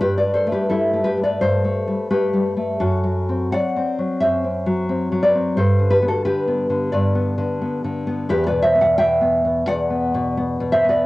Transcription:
0.01 1.36 G2 medium
0.01 0.17 G4 medium
0.01 0.17 B4 loud
0.18 0.35 B4 medium
0.18 0.33 D5 medium
0.24 0.69 G3 medium
0.34 0.51 A4 medium
0.34 0.52 C5 medium
0.47 0.92 A3 medium
0.52 0.69 G4 medium
0.52 0.70 B4 medium
0.69 1.16 G3 medium
0.69 1.03 E4 medium
0.69 1.03 A4 medium
0.93 1.63 A3 medium
1.04 1.21 G4 medium
1.04 1.22 B4 medium
1.17 1.86 G3 medium
1.23 1.40 B4 medium
1.23 1.40 D5 medium
1.41 2.75 G2 medium
1.41 2.06 A4 medium
1.41 2.07 C5 loud
1.64 2.09 A3 medium
1.88 2.32 G3 medium
2.11 2.55 A3 medium
2.11 2.76 G4 medium
2.11 2.77 B4 loud
2.33 2.79 G3 medium
2.57 2.80 A3 medium
2.80 3.52 F#2 medium
2.80 3.49 F#4 medium
2.80 3.49 A4 medium
3.04 3.52 F#3 medium
3.29 3.75 C4 medium
3.52 3.97 F#3 medium
3.52 4.18 D5 medium
3.52 4.18 F#5 loud
3.76 4.43 C4 medium
3.99 4.65 F#3 medium
4.20 5.54 F#2 medium
4.20 5.20 C5 medium
4.20 5.19 E5 loud
4.44 4.88 C4 medium
4.66 5.11 F#3 medium
4.89 5.34 C4 medium
5.12 5.58 F#3 medium
5.23 5.56 B4 medium
5.23 5.56 D5 loud
5.35 5.58 C4 medium
5.57 6.88 G2 medium
5.57 5.89 A4 medium
5.57 5.90 C5 loud
5.79 6.24 D3 medium
5.90 6.02 G4 medium
5.90 6.08 B4 loud
6.02 6.09 B3 medium
6.08 6.24 F#4 medium
6.08 6.25 A4 loud
6.25 6.68 D3 medium
6.25 6.88 G4 medium
6.25 6.89 B4 loud
6.48 7.14 B3 medium
6.70 7.37 D3 medium
6.92 8.25 G2 medium
6.92 7.57 B4 medium
6.92 7.58 D5 loud
7.15 7.60 B3 medium
7.38 7.83 D3 medium
7.62 8.06 B3 medium
7.84 8.29 D3 medium
8.07 8.29 B3 medium
8.29 9.63 E2 medium
8.29 8.46 G4 medium
8.29 8.46 B4 loud
8.46 8.63 B4 medium
8.46 8.62 D5 loud
8.51 8.98 B2 medium
8.62 8.75 C5 medium
8.62 8.80 E5 loud
8.75 8.82 B3 medium
8.81 8.97 D5 medium
8.81 8.97 F#5 loud
8.98 9.44 B2 medium
8.98 9.63 E5 loud
8.98 9.64 G5 loud
9.21 9.68 B3 medium
9.45 10.13 B2 medium
9.67 11.02 E2 medium
9.67 10.68 D5 loud
9.67 10.67 F#5 loud
9.90 10.36 B3 medium
10.14 10.59 B2 medium
10.37 10.83 B3 medium
10.60 11.05 B2 medium
10.72 10.88 C5 medium
10.72 10.89 E5 loud
10.84 11.05 B3 medium
10.89 11.05 B4 medium
10.89 11.05 D5 loud

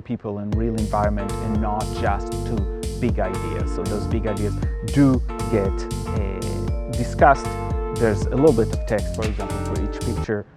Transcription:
0.52 0.88 A#4 medium
0.52 kick loud
0.78 1.00 G1 medium
0.78 kick medium
0.78 open hi-hat loud
1.04 kick loud
1.19 1.27 A#3 medium
1.19 1.27 F4 medium
1.19 1.27 A4 medium
1.28 1.51 G1 medium
1.28 1.92 A#3 medium
1.28 1.93 F4 medium
1.28 1.93 A4 medium
1.28 open hi-hat medium
1.55 2.49 F4 medium
1.55 kick loud
1.81 1.93 G1 medium
1.81 open hi-hat loud
1.95 2.16 F1 medium
1.95 3.20 A#3 medium
1.95 3.21 F4 medium
1.95 3.21 A4 medium
2.06 kick loud
2.32 2.54 G1 medium
2.32 open hi-hat medium
2.57 2.93 A4 medium
2.57 kick loud
2.83 3.05 G1 medium
2.83 kick medium
2.83 open hi-hat loud
3.09 kick loud
3.24 3.32 A#3 loud
3.24 3.33 F4 medium
3.24 3.33 A4 loud
3.33 3.56 G1 medium
3.33 4.23 A#3 medium
3.33 4.23 F4 medium
3.33 4.24 A4 loud
3.33 open hi-hat medium
3.60 4.55 D4 medium
3.60 kick loud
3.86 3.98 G1 medium
3.86 open hi-hat loud
4.01 4.21 F1 medium
4.11 kick loud
4.26 4.34 A#3 medium
4.26 4.35 F4 medium
4.26 4.35 A4 loud
4.37 4.59 G1 medium
4.37 open hi-hat medium
4.63 4.98 A#4 medium
4.63 kick loud
4.88 5.10 G1 medium
4.88 kick medium
4.88 open hi-hat loud
5.14 kick loud
5.29 5.37 A#3 medium
5.29 5.37 F4 medium
5.29 5.37 A4 loud
5.38 5.61 G1 medium
5.38 6.02 A#3 medium
5.38 6.03 F4 medium
5.38 6.03 A4 medium
5.38 open hi-hat medium
5.65 6.60 F4 medium
5.65 kick loud
5.91 6.03 G1 medium
5.91 open hi-hat loud
6.05 6.26 F1 medium
6.05 7.30 A#3 medium
6.05 7.31 F4 medium
6.05 7.31 A4 medium
6.16 kick loud
6.42 6.64 G1 medium
6.42 open hi-hat medium
6.68 7.03 D5 medium
6.68 kick loud
6.93 7.15 G1 medium
6.93 kick medium
6.93 open hi-hat loud
7.19 kick loud
7.34 7.42 A#3 medium
7.34 7.43 F4 medium
7.34 7.43 A4 loud
7.44 7.67 G1 medium
7.44 8.33 A#3 medium
7.44 8.33 F4 medium
7.44 8.34 A4 loud
7.44 open hi-hat medium
7.70 8.65 A4 medium
7.70 kick loud
7.96 8.09 G1 medium
7.96 open hi-hat loud
8.12 8.31 G1 medium
8.22 kick loud
8.37 8.45 A#3 medium
8.37 8.45 F4 medium
8.37 8.45 A4 loud
8.47 8.69 G1 medium
8.47 open hi-hat medium
8.73 9.08 D#5 medium
8.73 kick loud
8.73 closed hi-hat medium
8.88 closed hi-hat soft
8.98 9.20 F1 medium
8.98 kick medium
8.98 open hi-hat medium
9.14 closed hi-hat soft
9.24 kick loud
9.24 clap loud
9.24 closed hi-hat medium
9.39 9.47 D4 medium
9.39 9.47 D#4 medium
9.39 9.48 G4 medium
9.39 9.48 A4 loud
9.39 closed hi-hat soft
9.49 9.72 F1 medium
9.49 10.12 D4 medium
9.49 10.13 D#4 medium
9.49 10.13 G4 medium
9.49 10.13 A4 medium
9.49 open hi-hat medium
9.65 closed hi-hat soft
9.76 10.24 A4 medium
9.76 kick loud
9.76 closed hi-hat medium
10.01 10.14 F1 medium
10.01 open hi-hat loud
10.16 10.24 D#2 medium
10.16 10.24 C4 medium
10.16 10.24 D#4 medium
10.16 10.24 G4 medium
10.16 10.24 A4 medium

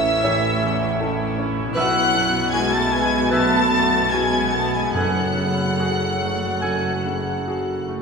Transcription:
0.00 0.21 A1 medium
0.00 1.73 A1 medium
0.00 0.63 E2 medium
0.00 1.71 A2 medium
0.00 1.72 A2 medium
0.00 1.38 E3 medium
0.00 0.48 C#4 medium
0.00 1.73 C#4 medium
0.00 1.01 E4 medium
0.00 1.66 E4 medium
0.00 4.96 E4 medium
0.00 1.01 A4 medium
0.00 1.77 A4 medium
0.00 1.38 E5 medium
0.00 1.39 E5 loud
0.00 1.38 E6 loud
0.24 1.73 A1 medium
0.24 0.52 C#5 medium
0.24 0.52 E5 medium
0.63 1.23 E2 medium
1.01 1.35 E4 medium
1.01 1.35 A4 medium
1.38 1.77 C#4 medium
1.58 4.90 B2 medium
1.63 4.92 B3 medium
1.67 4.94 E4 medium
1.72 2.49 F#3 loud
1.72 4.86 F#4 medium
1.72 2.04 B4 medium
1.72 2.49 F#6 loud
1.76 3.28 B1 medium
1.76 4.91 B1 loud
1.76 4.91 B2 medium
1.76 5.75 B3 medium
1.76 2.04 E5 medium
1.76 2.54 F#5 loud
1.76 2.50 F#5 loud
2.14 2.76 F#2 medium
2.53 2.73 G#3 medium
2.53 2.88 E4 medium
2.53 2.88 F#4 medium
2.53 2.76 G#5 loud
2.53 2.73 G#5 loud
2.53 2.73 G#6 loud
2.73 2.92 A3 medium
2.73 2.93 A5 medium
2.73 2.95 A5 loud
2.73 2.93 A6 loud
2.91 3.32 G#3 medium
2.91 3.56 B3 medium
2.91 3.30 G#5 medium
2.91 3.34 G#5 medium
2.91 3.32 G#6 loud
3.31 4.92 B1 medium
3.31 4.11 A3 loud
3.31 3.60 B4 medium
3.31 3.61 E5 medium
3.31 4.11 A5 loud
3.31 4.14 A5 loud
3.31 4.10 A6 loud
3.74 4.38 F#2 medium
4.10 4.53 G#3 medium
4.10 4.50 E4 medium
4.10 4.50 F#4 medium
4.10 4.52 G#5 medium
4.10 4.56 G#5 medium
4.10 4.53 G#6 loud
4.51 4.73 A3 medium
4.51 4.96 B3 soft
4.51 4.74 A5 medium
4.51 4.76 A5 medium
4.51 4.74 A6 medium
4.72 4.94 G#3 medium
4.72 4.95 G#5 medium
4.72 4.96 G#6 medium
4.78 8.01 F#2 medium
4.83 8.01 A3 medium
4.87 8.01 F#4 soft
4.91 6.17 F#2 loud
4.91 7.88 F#3 medium
4.91 7.84 F#5 medium
4.91 8.01 G#5 medium
4.91 7.84 F#6 medium
4.96 8.01 F#1 medium
4.96 8.01 F#2 medium
4.96 6.59 F#2 medium
4.96 5.27 A4 medium
4.96 8.01 A4 medium
4.96 5.27 G#5 medium
5.37 6.04 C#3 soft
5.80 8.01 A3 medium
5.80 6.17 F#4 soft
5.80 6.18 G#4 medium
6.22 6.88 A3 soft
6.61 8.01 F#2 medium
6.61 6.94 A4 medium
6.61 6.93 G#5 medium
7.05 7.72 C#3 soft
7.48 7.85 F#4 soft
7.48 7.85 G#4 soft
7.88 8.01 A3 soft

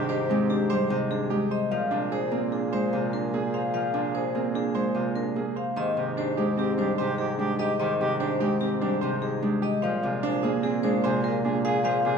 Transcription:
0.00 1.59 G#2 medium
0.00 0.89 C3 medium
0.00 1.73 D#3 loud
0.00 0.70 G3 medium
0.00 0.29 G#3 medium
0.00 0.15 D4 loud
0.00 1.47 G4 medium
0.09 0.36 G4 loud
0.09 0.36 C5 medium
0.29 1.30 G#3 loud
0.29 0.56 C4 medium
0.50 0.76 D4 medium
0.50 0.76 G4 medium
0.70 1.73 G3 medium
0.70 0.96 C5 medium
0.70 0.97 C5 loud
0.90 1.73 C3 loud
0.90 1.17 D#4 medium
1.10 1.37 D4 medium
1.10 1.37 G#4 medium
1.30 2.72 G#3 medium
1.30 1.57 G4 loud
1.51 1.78 C5 medium
1.51 1.78 D#5 medium
1.71 5.65 A#2 medium
1.71 3.72 F3 loud
1.71 1.98 F4 medium
1.71 5.53 G#4 medium
1.71 1.98 F5 medium
1.91 2.92 C3 medium
1.91 2.18 D4 loud
2.12 2.38 G#4 loud
2.12 2.39 C5 medium
2.32 3.32 A#3 loud
2.32 2.59 C4 medium
2.52 2.79 D4 medium
2.52 2.79 G#4 medium
2.73 4.73 G#3 medium
2.73 2.99 C5 medium
2.93 3.93 C3 medium
2.93 3.19 F4 medium
3.13 3.40 D4 medium
3.13 3.40 A#4 medium
3.33 4.34 A#3 medium
3.33 3.60 G#4 medium
3.54 3.80 C5 medium
3.54 3.73 F5 medium
3.73 5.78 F3 medium
3.73 4.01 F4 medium
3.73 4.01 F5 medium
3.94 4.93 C3 medium
3.94 4.21 D4 medium
4.15 4.41 G#4 medium
4.15 4.41 C5 medium
4.35 5.35 A#3 medium
4.35 4.61 C4 medium
4.55 4.82 D4 medium
4.55 4.82 G#4 medium
4.74 6.37 G#3 medium
4.74 5.02 C5 medium
4.95 5.78 C3 medium
4.95 5.22 F4 medium
5.15 5.42 D4 medium
5.15 5.42 A#4 medium
5.36 5.78 A#3 medium
5.36 5.63 G#4 medium
5.56 5.75 C5 medium
5.56 5.83 F5 medium
5.76 9.70 G#2 medium
5.76 7.79 D#3 loud
5.76 5.91 G4 soft
5.76 6.03 C5 medium
5.76 6.03 D#5 loud
5.97 6.98 C3 medium
5.97 6.24 D#4 medium
5.97 6.11 G4 medium
6.17 6.44 D4 loud
6.17 6.32 G4 medium
6.17 6.44 C5 medium
6.37 7.38 G#3 loud
6.37 6.64 G4 medium
6.37 6.52 G4 medium
6.57 6.84 C4 medium
6.57 6.85 G4 medium
6.57 6.73 G4 medium
6.78 8.81 G3 medium
6.78 7.05 D4 medium
6.78 6.93 G4 medium
6.78 7.05 C5 medium
6.98 8.00 C3 medium
6.98 7.14 G4 medium
6.98 7.25 C5 loud
7.18 7.45 D#4 medium
7.18 7.33 G4 medium
7.18 7.45 G#4 medium
7.38 8.39 G#3 medium
7.38 7.65 D4 medium
7.38 7.54 G4 medium
7.59 7.86 G4 loud
7.59 7.74 G4 medium
7.59 7.78 D#5 medium
7.80 9.84 D#3 loud
7.80 7.95 G4 medium
7.80 8.06 C5 medium
7.80 8.06 D#5 medium
8.00 9.01 C3 medium
8.00 8.26 D#4 medium
8.00 8.15 G4 loud
8.20 8.46 D4 loud
8.20 8.35 G4 medium
8.20 8.47 C5 medium
8.40 9.41 G#3 loud
8.40 8.67 G4 loud
8.40 8.55 G4 medium
8.61 8.87 C4 medium
8.61 8.87 G4 medium
8.61 8.76 G4 medium
8.81 9.85 G3 medium
8.81 9.08 D4 medium
8.81 8.96 G4 medium
8.81 9.08 C5 medium
9.01 9.85 C3 loud
9.01 9.16 G4 medium
9.01 9.28 C5 medium
9.22 9.48 D#4 medium
9.22 9.37 G4 soft
9.22 9.48 G#4 medium
9.42 10.83 G#3 medium
9.42 9.68 D4 medium
9.42 9.57 G4 soft
9.62 9.88 G4 loud
9.62 9.89 D#5 medium
9.82 12.17 A#2 medium
9.82 11.83 F3 loud
9.82 9.97 G#4 soft
9.82 10.09 C5 medium
9.82 10.09 F5 medium
10.03 11.03 C3 medium
10.03 10.29 F4 medium
10.03 10.18 G#4 medium
10.23 10.49 D4 loud
10.23 10.38 G#4 medium
10.23 10.49 C5 medium
10.43 11.43 A#3 loud
10.43 10.69 G#4 loud
10.43 10.58 G#4 medium
10.63 10.90 C4 medium
10.63 10.90 G#4 medium
10.63 10.78 G#4 medium
10.83 12.17 G#3 medium
10.83 11.10 D4 medium
10.83 10.98 G#4 medium
10.83 11.10 C5 medium
11.04 12.04 C3 loud
11.04 11.18 G#4 medium
11.04 11.30 C5 loud
11.23 11.50 F4 medium
11.23 11.37 G#4 medium
11.23 11.51 A#4 medium
11.44 12.17 A#3 medium
11.44 11.71 D4 medium
11.44 11.58 G#4 medium
11.65 11.79 G#4 loud
11.65 11.91 G#4 loud
11.65 11.84 F5 loud
11.84 12.17 F3 loud
11.84 11.99 G#4 medium
11.84 12.11 C5 medium
11.84 12.11 F5 loud
12.05 12.17 C3 medium
12.05 12.17 F4 medium
12.05 12.17 G#4 loud

